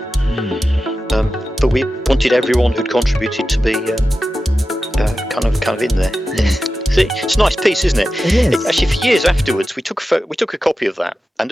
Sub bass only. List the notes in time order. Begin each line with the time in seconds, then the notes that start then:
0.14 F#1
0.62 C#2
1.10 F#1
1.58 F#1
2.06 F#1
2.54 C#2
3.02 F#1
3.50 F#1
3.98 F#1
4.46 C#2
4.94 F#1
5.42 F#1
5.90 F#1
6.38 C#2
6.86 F#1
7.34 F#1
7.82 F#1
8.30 C#2
8.78 F#1
9.26 F#1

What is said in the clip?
Mm. Um, but we wanted everyone who'd contributed to be um, uh, kind of kind of in there. Mm. it's a nice piece, isn't it? It is. It, actually, for years afterwards, we took a we took a copy of that, and